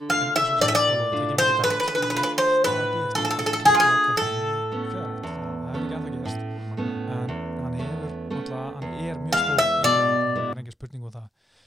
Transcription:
Already playing: D3
0.09 A3 D4 F4 F5
0.36 E5
0.61 A2 D5
0.68 E5
0.75 D5
1.12 A3 D4 F4
1.38 C5
1.64 D3 B4
1.70 B4
1.80 B4
1.88 B4
1.95 B4
2.02 B4
2.10 B4
2.14 A3 D4 F4 B4
2.23 B4
2.38 C5
2.64 A2 B4
3.15 A3 D4 F4 A4
3.25 A4
3.31 A4
3.39 A4
3.46 A4
3.53 A4
3.65 A3 D4 G#4
3.69 F4
3.75 F4
3.80 G#4
4.17 A2 A4
4.72 A3 B3 C#4
5.23 E2
5.74 A3 B3 C#4
6.25 A2
6.77 A3 B3 C#4
7.29 E2
7.79 A3 B3 C#4
8.30 A3 B3 C#4
8.82 E2
9.32 G#3 B3 E4 F5
9.58 E5
9.83 B2 D5
10.35 G#3 B3 E4

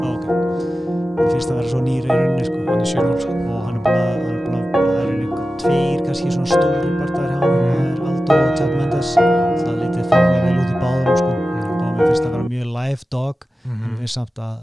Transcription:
Already playing: D#2 F3 D#4 G#4 C5
0.28 F3 F4 A#4
0.57 D#3
0.87 F3
1.17 D#2 F4 A#4
1.47 A#2
1.79 D#4
2.10 F3 A#4 D#5
2.41 D#3
2.67 F3 G#4 C5
2.97 C#2 A#4 C#5
3.27 F3
3.56 F4
3.85 F3 C5 D#5
4.15 D#3
4.45 F3
4.74 C#2 A#4 C#5
5.05 G#2
5.31 F4
5.64 F3 F4 A#4
5.91 D#3
6.22 F3
6.51 D#2 F4 C5
6.83 F3
7.14 F4
7.42 F3 A#4 C#5
7.72 D#3
8.01 F3
8.30 D#2 A#4 D#5
8.60 A#2
8.91 F4
9.17 F3 A#4 F5
9.51 D#3
9.81 F3
10.12 F2 C5 D#5
10.42 F3
10.75 F4
11.06 F3 G#4 C5
11.37 D#3
11.69 F3
11.99 D#2 A#4 F#5
12.33 F#3

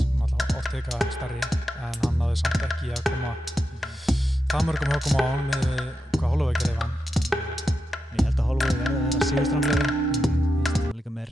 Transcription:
0.00 C2
0.40 closed hi-hat, percussion blips
0.50 kick, closed hi-hat
0.66 percussion blips
0.91 closed hi-hat
1.01 kick, cross-stick, closed hi-hat
1.42 closed hi-hat, percussion blips
1.52 kick, closed hi-hat
1.68 percussion blips
1.94 closed hi-hat
2.03 D#2, kick, closed hi-hat
2.45 closed hi-hat, percussion blips
2.51 kick, closed hi-hat, percussion blips
2.55 percussion blips
2.60 percussion blips
2.63 percussion blips
2.71 percussion blips
2.96 closed hi-hat
3.06 kick, cross-stick, closed hi-hat
3.48 closed hi-hat
3.57 kick, closed hi-hat
3.83 percussion blips
4.09 C2, kick, closed hi-hat
4.50 closed hi-hat, percussion blips
4.60 kick, closed hi-hat
4.76 percussion blips
4.82 percussion blips
4.86 percussion blips
4.91 percussion blips
4.94 percussion blips
5.01 closed hi-hat
5.03 closed hi-hat
5.05 closed hi-hat
5.07 closed hi-hat
5.09 kick, closed hi-hat
5.11 closed hi-hat
5.19 cross-stick
5.53 closed hi-hat, percussion blips
5.62 kick, closed hi-hat
5.78 percussion blips
6.14 D#2, kick, closed hi-hat
6.55 percussion blips
6.60 closed hi-hat
6.65 kick, closed hi-hat
6.81 percussion blips
7.07 closed hi-hat
7.13 kick, closed hi-hat
7.16 closed hi-hat
7.22 closed hi-hat
7.25 closed hi-hat
7.32 cross-stick
7.58 closed hi-hat
7.68 kick, closed hi-hat
7.93 percussion blips
8.19 C2 D#3 C4 D4, kick, closed hi-hat
8.60 closed hi-hat, percussion blips
8.63 percussion blips
8.65 percussion blips
8.68 kick, closed hi-hat, percussion blips
8.86 percussion blips
9.12 closed hi-hat
9.21 kick, cross-stick, closed hi-hat
9.37 percussion blips
9.63 closed hi-hat, percussion blips
9.65 percussion blips
9.68 percussion blips
9.70 kick, closed hi-hat, percussion blips
9.73 percussion blips
9.77 percussion blips
9.81 percussion blips
9.85 percussion blips
9.89 percussion blips
10.14 closed hi-hat
10.24 D#2 A#3 G4, kick, closed hi-hat
10.66 closed hi-hat, percussion blips
10.75 kick, closed hi-hat

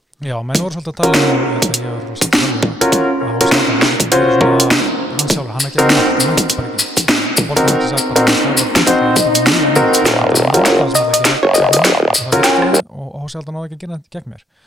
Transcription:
0.55 kick, closed hi-hat
1.03 C#4 F4 F#4 A#4, closed hi-hat
1.14 snare, closed hi-hat
1.62 kick, closed hi-hat
1.74 closed hi-hat
2.21 kick, closed hi-hat
2.33 snare, closed hi-hat
2.63 kick
2.81 C#4 F4 F#4 A#4, closed hi-hat
2.92 kick, closed hi-hat
3.41 C#4 F4 F#4 A#4, closed hi-hat
3.52 snare, closed hi-hat
3.82 snare
4.00 kick, closed hi-hat
4.12 C#4 F4 F#4 C5, closed hi-hat
4.41 C#4 F4 F#4 A#4, kick
4.60 closed hi-hat
4.71 snare, closed hi-hat
5.19 closed hi-hat
5.30 kick, closed hi-hat, maracas
5.60 maracas
5.78 C4 D#4 F#4 A#4, closed hi-hat, maracas
5.90 snare, closed hi-hat, maracas
6.20 maracas
6.38 kick, closed hi-hat, maracas
6.49 closed hi-hat, maracas
6.79 maracas
6.97 kick, closed hi-hat, maracas
7.08 snare, closed hi-hat, maracas
7.37 kick, maracas
7.56 C4 D#4 F#4 A#4, closed hi-hat, maracas
7.68 kick, closed hi-hat, maracas
7.97 maracas
8.16 C4 D#4 F#4 A#4, closed hi-hat, maracas
8.28 snare, closed hi-hat, maracas
8.57 maracas
8.75 kick, snare, closed hi-hat, maracas
8.87 C4 D#4 F#4 C5, kick, closed hi-hat, swell, maracas
9.16 kick, maracas
9.35 closed hi-hat, maracas
9.46 snare, closed hi-hat, maracas
9.76 C4 D#4 F#4 A#4, maracas
9.94 closed hi-hat, maracas
10.05 D#1, snare, closed hi-hat, maracas
10.35 maracas
10.53 F#1 C#4 F4 F#4 A#4, closed hi-hat, maracas
10.65 snare, closed hi-hat, maracas
10.95 D#5, maracas
11.13 D#5, closed hi-hat, maracas
11.25 snare, closed hi-hat, maracas
11.43 F#1 C#5
11.54 D#5, maracas
11.73 D#1 D#5, closed hi-hat, maracas
11.84 snare, closed hi-hat, maracas
12.14 maracas
12.32 C#4 F4 F#4 A#4, closed hi-hat, maracas
12.44 G#5, snare, closed hi-hat, maracas
12.62 cross-stick
12.73 D#2, maracas

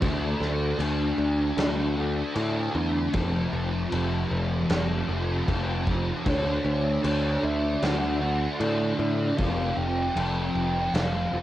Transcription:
0.01 D2 D3 A3 D4, kick, crash
0.41 D2, snare
0.78 D2 D3 A3 D4, crash
1.18 D2
1.57 D2, snare, crash
1.96 A3 D4
2.34 A2 D3 A3 D4, crash
2.74 E2 A3 D4
3.12 F1 F2 C3 F3, kick, crash
3.53 F1
3.91 F1 F2 C3 F3, crash
4.31 F1
4.69 F1, snare, crash
5.08 F1 C3 F3
5.47 F1 F2 C3 F3, kick, crash
5.86 C3 F3, kick
6.24 D2 D3 A3 D4, kick, crash
6.29 C#5
6.65 D2 C#5
7.02 D2 D3 A3 D4, crash
7.07 C#5
7.43 D2 E5
7.82 D2 F#5, snare, crash
8.20 A3 D4
8.59 A2 D3 A3 D4 D5, crash
8.99 A2 A3 D4 D5
9.37 F1 F2 C3 F5, kick, crash
9.41 F3
9.77 F1 G5
10.15 F1 F2 C3 F3, crash
10.54 F1 G5
10.94 F1 F5, snare, crash
11.32 F1 C3 F3

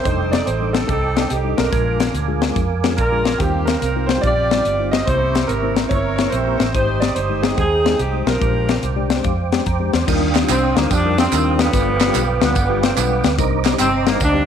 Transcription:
Already playing: G5
0.04 F1 G3 D4 D#4 A4 C5 D#5 D6, kick, closed hi-hat
0.31 D5, snare, closed hi-hat
0.46 A1 C5, closed hi-hat
0.61 G3 D4 D#4 A4
0.73 A4, snare, closed hi-hat
0.82 G3 D4 D#4 A4
0.88 C2 C4 D#4 A4, kick, closed hi-hat
1.16 G3 D4 D#4 A4, snare, closed hi-hat
1.30 C2 G4, closed hi-hat
1.44 G3 D4 D#4 G4
1.57 B1 D4 F4 A#4, snare, closed hi-hat
1.72 A#1 A#2 G#3 D4 F4 A#4 F5 G#5 D6, kick, closed hi-hat
2.00 snare, closed hi-hat
2.14 D2, closed hi-hat
2.28 G#3 D4 F4 G#4
2.42 snare, closed hi-hat
2.49 G#3 D4 F4 G#4
2.56 F2, kick, closed hi-hat
2.84 G#3 D4 F4 G#4, snare, closed hi-hat
2.97 A#1 D4 F4 A#4, kick, closed hi-hat
3.12 G#3 D4 F4 G#4
3.25 snare, closed hi-hat
3.38 D#2 D#3 G3 A#3 C4 D#4 F4 G4 C5 G5, kick, closed hi-hat
3.65 A#4, snare, closed hi-hat
3.79 C2 A#4, closed hi-hat
3.96 G3 D#4 F4 A#4
4.07 C5, snare, closed hi-hat
4.16 G3 D#4 F4 G4
4.21 A#1 F4 G4 D5, kick, closed hi-hat
4.51 G3 D#4 F4 C5, snare, closed hi-hat
4.65 G1, closed hi-hat
4.78 G3 D#4 F4 C5
4.91 D#5, snare, closed hi-hat
5.06 C2 C3 A#3 C#4 E4 G4 C5 E5 A#5 C#6, kick, closed hi-hat
5.35 snare, closed hi-hat
5.47 G#1 A#4, closed hi-hat
5.63 A#3 C#4 E4 C5
5.76 C5, snare, closed hi-hat
5.84 A#3 C#4 E4 C5
5.89 G1 E4 A#4 C#5, kick, closed hi-hat
6.16 A#3 C#4 E4 C#5, snare, closed hi-hat
6.30 A#1 E4 C5, closed hi-hat
6.34 G4
6.47 A#3 C#4 E4 G4
6.58 A1 C5, snare, closed hi-hat
6.74 G#1 G#2 G#3 D#4 G4 C5 G5 D#6, kick, closed hi-hat
7.00 D5, snare, closed hi-hat
7.15 G1 C5, closed hi-hat
7.30 G#3 D#4 G4 C5
7.42 G#4, snare, closed hi-hat
7.51 G#3 D#4 G4 D#5
7.58 D#2 C4 D#4 G#4, kick, closed hi-hat
7.84 G#3 D#4 G4 C5, snare, closed hi-hat
7.99 C2 G4, closed hi-hat
8.13 G#3 D#4 G4 C5
8.26 B1 D4 F4 A#4, snare, closed hi-hat
8.41 A#1 A#2 G#3 D4 G4 C5 D6, kick, closed hi-hat
8.69 snare, closed hi-hat
8.83 C2, closed hi-hat
8.96 G#3 D4 G4 D5
9.10 D5, snare, closed hi-hat
9.17 G#3 D4 G4 C5
9.24 F2 F5, kick, closed hi-hat
9.52 G#3 D4 G4 D5 G5, snare, closed hi-hat
9.66 F2 A#5, kick, closed hi-hat
9.80 G#3 D4 G4 C5
9.93 E2 C6, snare, closed hi-hat
10.07 D#2 D#3 G3 D4 D#4 F4 A#4 F5 G5 D#6, kick, crash, tambourine
10.35 snare, clap, closed hi-hat, tambourine
10.42 G3 D4 D#4 F4 G4
10.49 C2 C4, clap, closed hi-hat, tambourine
10.76 D2 G3 A#3 D4 D#4 F4 C5, snare, closed hi-hat, tambourine
10.90 F2 F3 G3 D4, kick, closed hi-hat, tambourine
11.05 G3 D4 D#4 F4 A#4
11.17 F3 G3 C4, snare, closed hi-hat, tambourine
11.32 D#2 G3 D4 D#4 F4 A#4, clap, closed hi-hat, tambourine
11.58 D3 F3 B3, snare, closed hi-hat, tambourine
11.73 G1 G2 G3 B3 D4 F4 B4 F5 D6, kick, closed hi-hat, tambourine
12.00 snare, clap, closed hi-hat, tambourine
12.07 G3 B3 D4 F4 G4
12.15 B1, clap, closed hi-hat, tambourine
12.41 D2 D3 F3 G3 B3 D4 F4 B4, snare, closed hi-hat, tambourine
12.55 G1, kick, closed hi-hat, tambourine
12.69 G3 B3 D4 F4 G4
12.83 C4, snare, closed hi-hat, tambourine
12.97 B1 D3 F3 G3 B3 D4 F4 B4, clap, closed hi-hat, tambourine
13.24 D2, snare, closed hi-hat, tambourine
13.38 C2 C3 G3 C4 D4 D#4 A#4 C5 D#5 A#5 D6, kick, closed hi-hat, tambourine
13.64 snare, clap, closed hi-hat, tambourine
13.73 G3 C4 D4 D#4 G4
13.79 G1 C4, clap, closed hi-hat, tambourine
14.06 G3 A#3 C4 D4 D#4 A#4, snare, closed hi-hat, tambourine
14.20 D2 G3 A#3 D4, kick, closed hi-hat, tambourine
14.34 G3 C4 D4 D#4 G4

